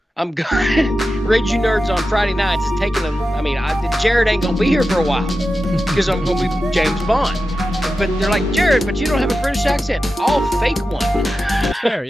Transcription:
0.51 G1 A3 A#3 D4 F4 G4 A#5 D6
0.76 F4
0.90 A4
1.00 G4, clap
1.25 A4
1.49 D5 F5
1.74 F5
1.98 clap
2.23 A4
2.36 F4 A#5
2.71 F4
2.85 A4
2.95 G4, clap
3.20 A4 F5
3.44 D5
3.68 G5, clap
3.83 F5
3.93 clap
4.18 A4
4.32 F4
4.41 D#1 F3 F#3 A#3 C#4 D#4 C#6, riser, high bongo, shekere
4.56 shekere
4.66 F4, high conga
4.80 A#4, high bongo, shekere
4.90 F#4, clap, high conga, shekere
5.04 shekere
5.15 A#4
5.29 high bongo, shekere
5.39 C#5 D#5, shekere
5.54 shekere
5.64 C#5, high bongo, high conga
5.78 shekere
5.88 clap, shekere
6.02 shekere
6.12 A#4, high bongo
6.26 F4 F#5, shekere
6.37 shekere
6.51 high bongo, shekere
6.62 F4 D#5
6.75 A#4 G#5, shekere
6.86 F#4 G#5, clap, high conga, shekere
7.00 high bongo, shekere
7.10 A#4
7.25 shekere
7.35 D#5, high bongo, shekere
7.49 shekere
7.59 F#5, clap, high conga
7.73 F#5, shekere
7.83 D#5, clap, high bongo, shekere
7.98 D#5, high conga, shekere
8.08 F#4
8.22 D#5, high bongo, shekere
8.32 G1 A#3 D4 F4 G4 A4, kick, snare, closed hi-hat, high bongo
8.57 G1 F4, open hi-hat, high conga
8.71 A4, snare
8.81 G1 G4, kick, closed hi-hat, high bongo, high conga
9.05 G1 A4, snare, open hi-hat
9.19 A#3 D4 F4 G4 A4, high bongo
9.30 D5 F5, kick, snare, closed hi-hat
9.44 closed hi-hat
9.54 G1 F5, open hi-hat, high conga
9.68 closed hi-hat, high bongo
9.79 kick, closed hi-hat
10.03 A4, snare, open hi-hat, high bongo
10.17 F4 A#5, closed hi-hat
10.27 G1 A#3 D4 F4 G4 A4, kick, snare, closed hi-hat
10.52 G1 F4, open hi-hat, high bongo
10.66 A4
10.76 G1 G4, kick, closed hi-hat, high conga
10.91 high bongo
11.01 G1 A4 F5, snare, open hi-hat
11.14 A#3 D4 F4 G4 A4
11.25 D5, kick, snare, closed hi-hat
11.39 closed hi-hat, high bongo
11.49 G1 G5, open hi-hat, high conga
11.63 A#3 D4 F4 G4 C5 F5, snare, closed hi-hat

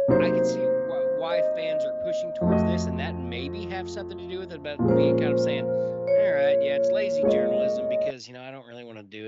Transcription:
Already playing: F4 C#5
0.08 C3 F#3 A#3 D#4 C5
1.31 D#5
2.41 F2 F3
2.46 A3 F#4
2.52 D#5
4.79 A#2 F3
4.85 G#3 C#4 C5
4.91 A#4
6.07 C#5
7.23 G#3 A#3 F4 C#5
7.28 D#5

